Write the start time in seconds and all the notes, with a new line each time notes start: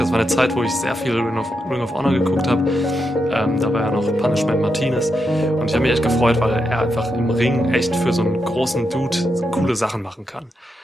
Already playing: F2 G#5
0.14 C#5
0.30 C#4 A#4
0.50 G#5
0.65 A#5
0.84 G#5
1.01 C#5
1.19 G#5
1.36 A#5
1.52 G#5
1.70 C#5
1.88 G#5
2.05 F#2 C#5
2.21 A#4
2.36 C#3 C#5 F#5
2.50 C#3
2.67 A#4
2.84 C#5 F#5
2.99 F#5
3.15 A#4
3.33 C#5 F#5
3.46 C#3
3.61 A#4
3.79 C#5 F#5
3.92 G#2 B4
4.08 A#4
4.23 D#3 B4 D#5
4.37 D#3
4.53 A#4
4.67 B4 D#5
4.82 D#5
4.96 A#4
5.12 B4 D#5
5.27 D#3
5.43 A#4
5.57 B4 D#5
5.73 D#2 C#5
5.88 A#4
6.04 A#2 C#5 F#5
6.19 A#2
6.36 A#4
6.50 C#5 F#5
6.65 F#5
6.81 A#4
6.97 C#5 F#5
7.13 A#2
7.29 A#4
7.45 C#5 F#5
7.58 F2 C#5
7.75 A#4
7.91 F3 C#5 G#5
8.08 F3
8.26 A#4
8.43 C#5 G#5
8.58 G#5
8.74 A#4
8.92 C#5 G#5
9.10 F3
9.25 A#4
9.42 C#5 G#5
9.56 F#2 C#5